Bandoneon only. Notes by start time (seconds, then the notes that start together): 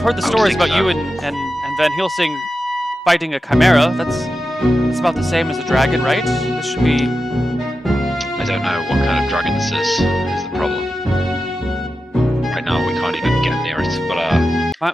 Already playing: D#5
0.10 F#5
0.36 G#5
0.77 A#5
1.03 A#5
1.33 B5
3.51 D#5
5.16 F#5
7.59 D#5
7.85 F5
8.64 G#5
9.74 A#5
10.26 G#5
10.55 F#5
11.10 F#5
12.44 G#5
12.70 A#5
13.24 B5
13.51 G#5
13.78 A#5
14.29 G#5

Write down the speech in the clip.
heard the stories about you and, and, and Van Helsing fighting a chimera. That's that's about the same as a dragon, right? This should be. I don't know what kind of dragon this is. Is the problem? Right now, we can't even get near it. But uh, My,